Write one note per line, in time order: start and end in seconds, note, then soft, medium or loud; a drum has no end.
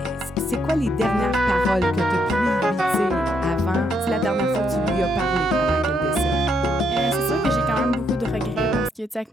0.00 0.48 F#1 medium
0.05 0.32 C#3 medium
0.05 0.32 C#4 medium
0.05 0.32 C#5 medium
0.05 high bongo medium
0.05 high conga soft
0.05 high timbale medium
0.05 maracas medium
0.21 high conga soft
0.21 high timbale medium
0.37 0.51 E3 medium
0.37 0.51 E4 medium
0.37 0.51 F#4 medium
0.37 high bongo medium
0.37 high conga medium
0.37 maracas medium
0.53 0.98 C#2 medium
0.53 0.80 C#3 medium
0.53 0.80 C#4 medium
0.53 0.80 C#5 medium
0.53 high bongo soft
0.53 high conga soft
0.53 high timbale medium
0.53 maracas soft
0.69 high bongo medium
0.69 high conga soft
0.69 high timbale medium
0.69 maracas medium
0.85 1.12 E3 medium
0.85 1.12 E4 medium
0.85 1.12 F#4 medium
0.85 high bongo soft
0.85 high conga soft
1.01 1.76 B1 medium
1.01 1.31 G3 medium
1.01 1.32 G4 medium
1.01 high bongo soft
1.01 low bongo medium
1.01 high conga medium
1.01 high timbale medium
1.01 low timbale medium
1.01 maracas medium
1.17 1.44 B2 medium
1.17 1.44 B3 medium
1.17 1.45 B4 medium
1.17 high bongo soft
1.17 high conga medium
1.17 maracas soft
1.33 1.63 B3 medium
1.33 1.63 B4 loud
1.33 high bongo medium
1.33 high conga soft
1.33 high timbale medium
1.33 maracas medium
1.49 1.76 B2 medium
1.49 1.77 B3 medium
1.49 1.77 B4 medium
1.49 high conga soft
1.49 high timbale medium
1.65 1.73 B3 medium
1.65 1.73 B4 loud
1.65 high bongo medium
1.65 high conga loud
1.65 maracas medium
1.81 2.26 F#2 medium
1.81 2.09 D#3 medium
1.81 1.89 A#3 medium
1.81 2.09 D#4 medium
1.81 2.09 F#4 medium
1.81 1.89 A#4 loud
1.81 high timbale medium
1.81 maracas soft
1.97 2.28 A#3 medium
1.97 2.29 A#4 loud
1.97 high bongo medium
1.97 high conga soft
1.97 high timbale medium
1.97 maracas medium
2.13 2.41 D#3 medium
2.13 2.41 D#4 medium
2.13 2.41 F#4 medium
2.13 high bongo soft
2.13 high conga soft
2.13 maracas medium
2.29 3.04 D#2 medium
2.29 2.60 B3 medium
2.29 2.61 B4 medium
2.29 high bongo soft
2.29 low bongo medium
2.29 high conga medium
2.29 high timbale medium
2.29 low timbale medium
2.29 maracas medium
2.46 2.59 C#3 medium
2.46 2.59 C#4 medium
2.46 2.59 C#5 medium
2.46 high bongo soft
2.46 maracas soft
2.62 2.89 C#3 medium
2.62 2.69 G#3 medium
2.62 2.89 C#4 medium
2.62 2.70 G#4 medium
2.62 2.89 C#5 medium
2.62 high bongo medium
2.62 high conga soft
2.62 high timbale medium
2.62 maracas medium
2.78 3.08 F#3 medium
2.78 3.08 F#4 medium
2.78 high conga soft
2.78 maracas medium
2.94 3.07 F#3 medium
2.94 3.08 F#4 medium
2.94 3.08 A4 medium
2.94 high bongo medium
2.94 high conga loud
2.94 high timbale medium
2.94 maracas medium
3.10 3.55 C2 medium
3.10 3.37 C3 medium
3.10 3.70 E3 medium
3.10 3.37 C4 medium
3.10 3.71 E4 medium
3.10 3.37 C5 medium
3.10 high bongo medium
3.10 high conga soft
3.10 high timbale medium
3.10 maracas soft
3.26 low bongo medium
3.26 high conga soft
3.26 low timbale medium
3.26 maracas medium
3.42 3.69 E3 medium
3.42 3.69 E4 medium
3.42 3.69 G4 medium
3.42 low bongo medium
3.42 high conga soft
3.42 maracas medium
3.58 4.33 F2 medium
3.58 low bongo medium
3.58 high conga medium
3.58 maracas medium
3.74 3.88 C3 medium
3.74 3.88 C4 medium
3.74 3.89 C5 medium
3.74 low bongo medium
3.74 high conga medium
3.74 low timbale medium
3.74 maracas soft
3.91 4.25 A#3 medium
3.91 high bongo medium
3.91 high conga soft
3.91 high timbale medium
3.91 maracas medium
4.07 4.33 D#3 medium
4.07 4.34 D#4 medium
4.07 4.34 F4 medium
4.07 high conga soft
4.07 high timbale medium
4.23 4.57 C4 medium
4.23 high bongo medium
4.23 high conga medium
4.23 maracas medium
4.39 4.84 C2 medium
4.39 4.66 C3 medium
4.39 4.66 C4 medium
4.39 4.66 C5 medium
4.39 high bongo soft
4.39 high timbale medium
4.39 maracas soft
4.54 4.89 G#3 medium
4.54 high bongo medium
4.54 high conga soft
4.54 high timbale medium
4.54 maracas medium
4.70 4.85 D#3 medium
4.70 4.85 D#4 medium
4.70 4.85 F4 medium
4.70 high bongo soft
4.70 high conga soft
4.70 maracas medium
4.87 5.62 G#1 medium
4.87 5.14 C3 medium
4.87 5.14 C4 medium
4.87 5.21 F4 medium
4.87 5.14 C5 medium
4.87 high bongo soft
4.87 low bongo medium
4.87 high conga medium
4.87 high timbale medium
4.87 low timbale medium
4.87 maracas medium
5.03 high bongo soft
5.03 high conga medium
5.03 maracas soft
5.19 5.46 C3 medium
5.19 5.46 C4 medium
5.19 5.53 F#4 medium
5.19 5.46 C5 medium
5.19 high bongo medium
5.19 high conga soft
5.19 high timbale medium
5.19 maracas medium
5.35 high conga soft
5.35 high timbale medium
5.51 5.65 C3 medium
5.51 5.65 C4 medium
5.51 5.83 D#4 medium
5.51 5.65 C5 medium
5.51 high bongo medium
5.51 high conga medium
5.51 maracas medium
5.67 5.98 D#2 medium
5.67 5.94 D#3 medium
5.67 5.94 D#4 medium
5.67 5.94 F#4 medium
5.67 high bongo soft
5.67 high conga soft
5.67 high timbale medium
5.67 maracas soft
5.83 6.17 D#4 medium
5.83 high bongo medium
5.83 high conga soft
5.83 high timbale medium
5.83 maracas medium
5.99 6.15 D#2 medium
5.99 6.26 D#3 medium
5.99 6.26 D#4 medium
5.99 6.27 F#4 medium
5.99 high bongo soft
5.99 high conga soft
6.15 6.91 C#2 medium
6.15 6.49 F4 medium
6.15 high bongo soft
6.15 low bongo medium
6.15 high conga medium
6.15 high timbale medium
6.15 low timbale medium
6.15 maracas medium
6.31 6.58 C#3 medium
6.31 6.58 C#4 medium
6.31 6.59 C#5 medium
6.31 high bongo soft
6.31 high conga medium
6.31 maracas soft
6.47 6.82 C#4 medium
6.47 high bongo medium
6.47 high conga soft
6.47 high timbale medium
6.47 maracas medium
6.63 6.90 F3 medium
6.63 6.90 F4 medium
6.63 6.90 G#4 medium
6.63 high conga soft
6.63 high timbale medium
6.63 maracas medium
6.80 7.14 F4 medium
6.80 high bongo medium
6.80 high conga medium
6.80 maracas medium
6.96 7.41 C#2 medium
6.96 7.22 C#3 medium
6.96 7.23 C#4 medium
6.96 7.23 C#5 medium
6.96 high bongo soft
6.96 high timbale medium
6.96 maracas soft
7.12 7.46 G4 medium
7.12 high bongo medium
7.12 high conga soft
7.12 high timbale medium
7.12 maracas medium
7.28 7.42 F3 medium
7.28 7.42 F4 medium
7.28 7.42 G#4 medium
7.28 high bongo soft
7.28 high conga soft
7.28 maracas medium
7.44 8.19 C2 medium
7.44 7.71 D#3 medium
7.44 7.71 C#4 medium
7.44 7.93 D#4 medium
7.44 7.71 C#5 medium
7.44 high bongo soft
7.44 low bongo medium
7.44 high conga medium
7.44 high timbale medium
7.44 maracas medium
7.60 high bongo soft
7.60 maracas soft
7.76 8.03 C3 medium
7.76 8.03 C4 medium
7.76 8.04 C5 medium
7.76 high bongo medium
7.76 high conga soft
7.76 high timbale medium
7.76 maracas medium
7.93 high conga soft
7.93 high timbale medium
8.08 8.22 C3 medium
8.08 8.23 C4 medium
8.08 8.23 C5 medium
8.08 high bongo medium
8.08 high conga medium
8.08 maracas medium
8.25 8.55 B1 medium
8.25 8.51 D#3 medium
8.25 8.52 D#4 medium
8.25 8.52 F#4 medium
8.25 high bongo soft
8.25 high conga soft
8.25 high timbale medium
8.25 maracas soft
8.41 high bongo medium
8.41 high conga soft
8.41 high timbale medium
8.41 maracas medium
8.57 8.72 B1 medium
8.57 8.83 D#3 medium
8.57 8.74 A3 medium
8.57 8.84 D#4 medium
8.57 8.84 F#4 medium
8.57 high bongo soft
8.57 high conga soft
8.73 8.89 A#1 medium
8.73 8.88 B3 medium
8.73 high bongo soft
8.73 low bongo medium
8.73 high conga medium
8.73 low timbale medium
8.73 maracas medium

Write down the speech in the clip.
c'est quoi les dernières paroles que tu as pu lui dire avant, tu sais, la dernière fois que tu lui as parlé avant qu'elle décède? Euh, c'est sûr que j'ai quand même beaucoup de regrets parce que, tu sais, avec